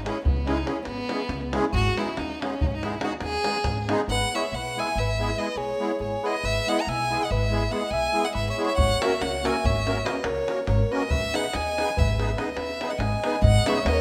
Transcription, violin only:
0.06 C#4
0.25 B3
0.47 D#4
0.66 C#4
0.86 B3
1.74 F#4
1.99 E4
2.19 D#4
2.42 C#4
2.62 D#4
2.66 C#4
2.75 D#4
2.83 E4
3.04 F#4
3.23 G#4
4.10 F#5
4.35 E5
4.54 F#5
4.79 G#5
4.98 E5
5.38 D#5
5.58 C#5
6.02 C#5
6.26 D#5
6.46 E5
6.68 F#5
6.81 A#5
6.89 G#5
7.24 F#5
7.31 E5
7.72 F#5
7.91 G#5
8.25 F#5
8.35 E5
8.50 E5
8.66 E5
8.78 F#5
9.02 E5
9.21 F#5
9.46 G#5
9.65 E5
10.05 D#5
10.25 C#5
10.67 C#5
10.92 D#5
11.10 E5
11.35 F#5
11.55 G#5
11.98 E5
12.38 D#5
12.57 E5
12.90 F#5
12.98 G#5
13.45 F#5
13.68 E5
13.88 C#5 D#5

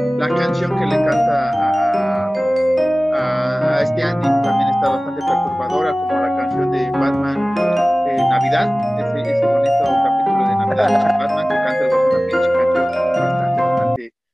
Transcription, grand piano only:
Already playing: B3 B4
0.30 F3 F4
0.70 G3 G4
0.91 D#3 D#4
1.11 A#3 A#4
1.53 D#4 D#5
1.94 G3 G4
2.36 C4 C5
2.77 D#4 D#5
3.18 C4 C5
3.61 D#3 D#4
4.02 F3 F4
4.23 C#3 C#4
4.43 G#3 G#4
4.86 C#4 C#5
5.27 F3 F4
5.68 F#3 F#4
6.09 C#4 C#5
6.52 F#3 F#4
6.93 C#3 C#4
7.35 G#3 G#4
7.56 F3 F4
7.76 C4 C5
8.18 F4 F5
8.59 G#3 G#4
9.01 A#3 A#4
9.42 F4 F5
9.84 C#4 C#5
10.26 G3 G4
10.67 C4 C5
10.88 G#3 G#4 G#5
11.29 C4 C5 C6
11.50 G#4 G#5 G#6
11.91 C4 C5 C6
12.33 F4 F5 F6
12.54 C4 C5 C6
12.75 F4 F5 F6
12.96 C4 C5 C6
13.16 F3 F4 F5
13.58 C4 C5 C6

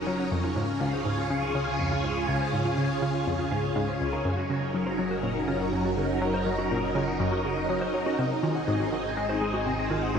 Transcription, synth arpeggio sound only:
0.07 F#3
0.31 F2
0.56 G#2
0.80 C#2
1.05 G#2
1.30 C#3
1.55 C#3
1.79 F2
2.04 G#2
2.28 C#2
2.53 G#2
2.78 C#3
3.02 C#3
3.27 F2
3.52 G#2
3.76 G#2
4.01 C#2
4.25 F#2
4.50 C#3
4.74 F#3
4.99 F#3
5.23 A#2
5.48 C#3
5.73 F#2
5.97 C#3
6.22 F#3
6.47 F#3
6.71 A#2
6.95 C#3
7.20 F#2
7.45 C#3
7.69 F#3
7.94 F#3
8.19 C3
8.43 D#3
8.68 G#2
8.92 D#3
9.17 G#3
9.41 G#3
9.66 C3
9.91 D#3
10.15 G#2

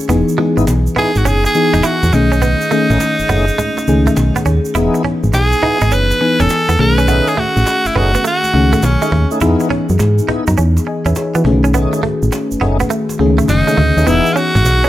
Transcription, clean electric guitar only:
0.09 B3
0.38 G#3
0.57 muted clean electric guitar stroke
0.96 B3
1.25 C#4
1.44 muted clean electric guitar stroke
1.74 D#4
1.83 E4
2.13 muted clean electric guitar stroke
2.32 C#4
2.42 B3
2.71 A3
2.90 muted clean electric guitar stroke
3.29 B3
3.58 G#3
3.78 muted clean electric guitar stroke
4.07 A3
4.17 muted clean electric guitar stroke
4.36 B3
4.46 C#4
4.75 E4
4.94 muted clean electric guitar stroke
5.05 C#4
5.34 muted clean electric guitar stroke
5.63 D#4
5.82 D#4
5.92 C#4
6.21 muted clean electric guitar stroke
6.40 C#4
6.69 B3
6.79 muted clean electric guitar stroke
6.98 C#4
7.08 B3
7.28 muted clean electric guitar stroke
7.37 A3
7.66 muted clean electric guitar stroke
7.96 B3
8.15 B3
8.24 A3
8.54 muted clean electric guitar stroke
8.73 A3
8.83 muted clean electric guitar stroke
9.02 G#3
9.12 A3
9.42 E4
9.61 muted clean electric guitar stroke
9.70 C#4
9.99 muted clean electric guitar stroke
10.29 D#4
10.48 D#4
10.58 C#4
10.87 muted clean electric guitar stroke
11.06 C#4
11.35 B3
11.45 muted clean electric guitar stroke
11.64 C#4
11.74 B3
11.93 muted clean electric guitar stroke
12.03 A3
12.32 muted clean electric guitar stroke
12.61 B3
12.80 B3
12.90 A3
13.19 muted clean electric guitar stroke
13.38 A3
13.48 muted clean electric guitar stroke
13.67 G#3
13.77 A3
14.07 B3
14.36 C#4
14.55 muted clean electric guitar stroke
14.84 C#4

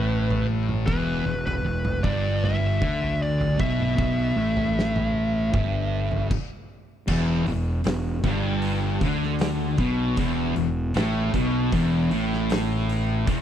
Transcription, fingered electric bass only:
Already playing: A1
0.87 E1
1.26 E1
1.65 E1
2.04 G1
2.82 D2
3.59 B1
3.98 B1
4.36 A1
5.54 G1
7.08 E1
7.47 E1
7.85 E1
8.23 G1
9.01 D2
9.78 B1
10.17 E1
10.57 E1
10.95 A1
11.33 B1
11.72 E1
12.11 A1
13.27 E1

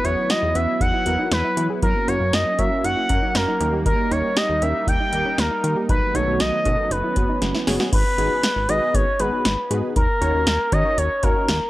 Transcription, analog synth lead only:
0.04 C#5
0.30 D#5
0.56 E5
0.81 F#5
1.32 B4
1.83 A#4
2.08 C#5
2.33 D#5
2.59 E5
2.84 F#5
3.35 A#4
3.86 A#4
4.11 C#5
4.37 D#5
4.62 E5
4.88 G5
5.38 A#4
5.89 B4
6.15 C#5
6.40 D#5
6.91 B4
7.93 B4
8.69 D#5
8.94 C#5
9.20 B4
9.96 A#4
10.72 D#5
10.98 C#5
11.23 A#4

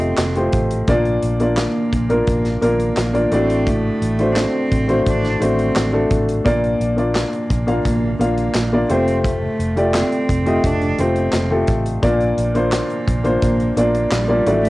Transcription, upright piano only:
Already playing: A3 F4 G4 A4 C5 D#5
0.36 A3 F4 G4 C5
0.88 A#2 A#3 D4 F4 D5
1.40 A#3 D4 F4 D5
2.09 A#3 D4 F4 A#4
2.61 A#3 D4 F4 A#4
3.13 A#3 D4 F4 D5
3.31 A2 A3 D4 F#4 D5
4.19 A3 D4 F#4 C5
4.88 A3 D4 F#4 C5
5.40 A3 D4 F#4 C5
5.93 A3 D4 F#4 A4
6.45 A#2 A#3 D4 F4 D5
6.97 A#3 D4 F4 D5
7.67 A#3 D4 F4 F5
8.19 A#3 D4 F4 F5
8.72 A#3 D4 F4 D5
8.90 A3 F4 G4 C5
9.76 A3 F4 G4 D5
10.46 A3 F4 G4 D#5
10.99 A3 F4 G4 C5
11.50 A3 F4 G4 A4
12.02 A#2 A#3 D4 F4 D5
12.55 A#3 D4 F4 C5
13.24 A#3 D4 F4 C5
13.77 A#3 D4 F4 D5
14.28 A#3 D4 F4 D5
14.46 A2 A3 D4 F#4 D5

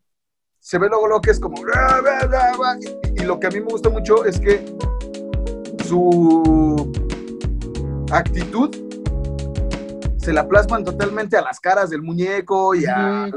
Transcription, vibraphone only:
1.23 A#3 C#4 E4 F#4 A#4
1.73 C#4 E4 F#4 A#4
2.38 A#3 C#4 E4 F#4 A#4
2.52 G#3 B3 D#4 G#4 B4
3.04 G#3 B3 D#4 G#4 B4
3.19 G#3 B3 D#4 G#4 B4
3.50 G#3 B3 D#4 G#4 B4
3.82 G#3 C#4 E4 G#4 C#5
4.33 G#3 C#4 E4 G#4 C#5
4.99 G#3 C#4 E4 G#4 C#5
5.12 G#3 C#4 E4 G#4 C#5
6.44 A#3 C#4 E4 F#4 A#4
6.94 A#3 C#4 E4 F#4 A#4
7.60 A#3 C#4 E4 F#4 A#4
7.74 G#3 B3 D#4 G#4 B4
8.26 G#3 B3 D#4 G#4 B4
8.40 G#3 B3 D#4 G#4 B4
8.72 G#3 B3 D#4 G#4 B4
9.04 G#3 C#4 E4 G#4 C#5
9.55 G#3 C#4 E4 G#4 C#5
10.20 G#3 C#4 E4 G#4 C#5
10.34 G#3 C#4 E4 G#4 C#5

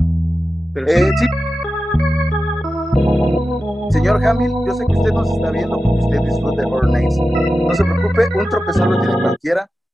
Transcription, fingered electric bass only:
0.00 E2
0.97 C#2
1.94 D#2
2.93 C#2
3.90 G#1
4.88 F#1
5.85 A#1
6.82 C#2
7.79 F2
8.76 G#2

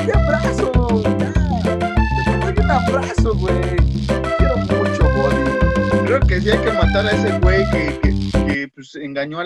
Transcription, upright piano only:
0.43 E4 G4 C5
1.04 E4 G4 C5
1.65 F4 A4 C5
2.27 F4 A4 C5
2.87 F4 A4 C5
3.48 F4 A4 C5
4.09 E4 G4 C5
4.70 E4 G4 C5
5.32 E4 G4 C5
5.91 E4 G4 C5
6.52 E4 G4 C5
7.12 E4 G4 C5
7.73 E4 G4 C5
8.34 E4 G4 C5

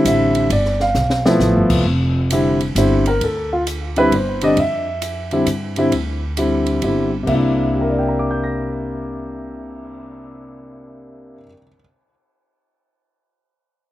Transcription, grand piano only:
Already playing: D3 G3 C4 E4
0.08 E5
0.52 D5
0.81 F5
1.25 F3 A3 B3 E4
2.32 D3 G3 C4 E4
2.77 D3 G3 C4 E4 C5
3.08 A#4
3.24 A4
3.53 F4
3.97 D3 G3 C4 E4 B4
4.14 C5
4.42 D3 G3 C4 D4 D#5
4.60 E5
5.32 D3 G3 C4 E4
5.77 D3 G3 C4 E4
6.38 D3 G3 C4 E4
6.83 D3 G3 C4 E4
7.23 C3 A#3
7.28 D4 E5
7.35 E4
7.74 G4
7.81 A#4
7.90 D5
7.99 G5
8.08 A#5
8.19 D6
8.31 G6
8.44 A#6

